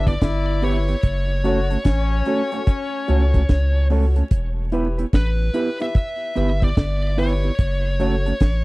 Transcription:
0.00 0.17 G1 medium
0.00 0.13 D4 medium
0.06 0.13 B3 medium
0.06 0.13 E4 medium
0.06 0.13 G4 medium
0.06 0.13 B4 medium
0.06 0.64 D5 loud
0.06 kick loud
0.06 closed hi-hat medium
0.21 0.95 G1 medium
0.21 0.85 E4 loud
0.21 kick loud
0.21 snare loud
0.21 closed hi-hat medium
0.62 0.77 B3 medium
0.62 0.87 E4 medium
0.62 0.77 E4 medium
0.62 0.87 G4 medium
0.62 0.77 G4 loud
0.62 0.88 B4 loud
0.62 0.77 B4 medium
0.62 3.87 C#5 medium
0.62 open hi-hat medium
0.88 0.95 B3 medium
0.88 0.95 E4 soft
0.88 0.95 G4 medium
0.88 0.95 B4 medium
0.88 closed hi-hat medium
1.03 1.77 F#1 loud
1.03 kick loud
1.03 closed hi-hat medium
1.44 1.58 A3 loud
1.44 1.59 C#4 medium
1.44 1.69 F#4 loud
1.44 1.77 F#4 loud
1.44 1.59 F#4 medium
1.44 1.69 A4 medium
1.44 1.59 A4 medium
1.44 1.70 C#5 loud
1.44 closed hi-hat medium
1.70 1.78 A3 medium
1.70 1.77 C#4 medium
1.70 1.77 F#4 medium
1.70 1.77 A4 medium
1.70 closed hi-hat medium
1.85 2.22 A1 medium
1.85 2.63 C#4 loud
1.85 kick loud
1.85 snare loud
1.85 closed hi-hat loud
2.25 2.41 A3 medium
2.25 2.41 C#4 loud
2.25 2.51 F#4 medium
2.25 2.41 F#4 medium
2.25 2.51 A4 medium
2.25 2.41 A4 loud
2.25 2.52 C#5 medium
2.25 closed hi-hat medium
2.52 2.59 A3 soft
2.52 2.59 C#4 soft
2.52 2.67 F#4 medium
2.52 2.59 F#4 medium
2.52 2.58 A4 medium
2.52 2.67 A4 medium
2.52 2.67 C#5 medium
2.52 closed hi-hat medium
2.67 3.45 C#4 loud
2.67 kick loud
2.67 closed hi-hat medium
3.08 3.45 C#2 loud
3.08 3.22 A3 medium
3.08 3.23 C#4 loud
3.08 3.33 F#4 loud
3.08 3.23 F#4 loud
3.08 3.33 A4 medium
3.08 3.23 A4 loud
3.08 3.33 C#5 loud
3.08 closed hi-hat medium
3.34 3.41 A3 soft
3.34 3.41 C#4 medium
3.34 3.41 F#4 medium
3.34 3.40 A4 medium
3.34 3.41 A4 soft
3.34 3.41 C#5 soft
3.34 kick loud
3.34 closed hi-hat medium
3.49 4.22 C#2 medium
3.49 kick loud
3.49 snare loud
3.49 closed hi-hat medium
3.90 4.04 A3 medium
3.90 4.04 C#4 medium
3.90 4.15 F#4 loud
3.90 4.05 F#4 medium
3.90 4.15 A4 medium
3.90 4.05 A4 loud
3.90 4.16 C#5 loud
3.90 open hi-hat medium
4.16 4.23 A3 soft
4.16 4.23 C#4 medium
4.16 4.23 F#4 medium
4.16 4.23 A4 medium
4.16 closed hi-hat medium
4.31 5.04 E1 loud
4.31 kick loud
4.31 closed hi-hat medium
4.72 4.86 B3 medium
4.72 4.97 E4 loud
4.72 4.87 E4 medium
4.72 4.97 G4 loud
4.72 4.87 G4 medium
4.72 4.98 B4 loud
4.72 4.87 B4 medium
4.72 closed hi-hat medium
4.98 5.05 B3 medium
4.98 5.05 E4 medium
4.98 5.05 G4 medium
4.98 5.04 B4 medium
4.98 closed hi-hat medium
5.13 5.50 A1 medium
5.13 5.77 B4 medium
5.13 kick loud
5.13 snare loud
5.13 closed hi-hat loud
5.54 5.68 B3 medium
5.54 5.68 E4 medium
5.54 5.79 E4 medium
5.54 5.69 G4 loud
5.54 5.79 G4 medium
5.54 5.69 B4 loud
5.54 5.80 B4 loud
5.54 closed hi-hat medium
5.80 5.87 B3 soft
5.80 5.94 E4 medium
5.80 5.87 E4 medium
5.80 5.86 G4 medium
5.80 5.95 G4 medium
5.80 5.86 B4 medium
5.80 5.95 B4 medium
5.80 6.64 E5 medium
5.80 closed hi-hat medium
5.95 kick loud
5.95 closed hi-hat medium
6.35 6.73 G1 medium
6.35 6.50 B3 loud
6.35 6.50 E4 loud
6.35 6.61 E4 medium
6.35 6.51 G4 loud
6.35 6.61 G4 medium
6.35 6.51 B4 loud
6.35 6.61 B4 medium
6.35 closed hi-hat medium
6.62 6.69 B3 medium
6.62 6.69 E4 medium
6.62 6.68 G4 medium
6.62 6.68 B4 medium
6.62 7.19 D5 medium
6.62 kick loud
6.62 closed hi-hat medium
6.77 7.50 G1 medium
6.77 kick loud
6.77 snare loud
6.77 closed hi-hat medium
7.17 7.32 B3 medium
7.17 7.43 E4 loud
7.17 7.32 E4 medium
7.17 7.32 G4 medium
7.17 7.43 G4 medium
7.17 7.33 B4 loud
7.17 7.43 B4 loud
7.17 8.64 C#5 loud
7.17 open hi-hat medium
7.43 7.51 B3 medium
7.43 7.51 E4 medium
7.43 7.50 G4 medium
7.43 7.50 B4 medium
7.43 closed hi-hat medium
7.59 8.32 F#1 loud
7.59 kick loud
7.59 closed hi-hat medium
7.99 8.14 A3 loud
7.99 8.14 C#4 loud
7.99 8.25 F#4 medium
7.99 8.14 F#4 loud
7.99 8.25 A4 loud
7.99 8.15 A4 loud
7.99 8.25 C#5 loud
7.99 closed hi-hat medium
8.26 8.33 A3 medium
8.26 8.33 C#4 medium
8.26 8.33 F#4 medium
8.26 8.32 A4 medium
8.26 closed hi-hat medium
8.40 8.64 A1 medium
8.40 kick loud
8.40 snare loud
8.40 closed hi-hat medium

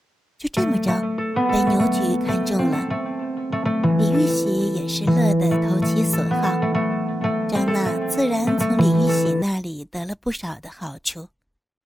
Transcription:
0.56 0.87 A3 medium
0.88 1.66 A3 medium
1.18 1.49 A4 medium
1.36 2.65 B3 medium
1.49 2.72 A4 medium
1.67 1.79 A3 medium
1.80 2.28 A3 medium
2.28 2.90 A3 medium
2.59 5.59 C4 medium
2.73 4.14 A4 medium
2.90 3.52 A3 medium
3.52 3.65 A3 medium
3.65 5.51 A3 medium
3.83 5.06 E3 medium
4.14 6.13 A4 medium
5.07 8.77 E3 medium
5.51 5.82 A3 medium
5.82 6.62 A3 medium
6.13 6.43 A4 medium
6.31 7.61 B3 medium
6.44 7.67 A4 medium
6.62 6.74 A3 medium
6.75 7.23 A3 medium
7.24 7.85 A3 loud
7.55 9.42 C4 medium
7.68 9.09 A4 medium
7.85 8.47 A3 medium
8.47 8.60 A3 medium
8.60 9.42 A3 medium
8.79 9.42 E3 medium
9.09 9.42 A4 medium

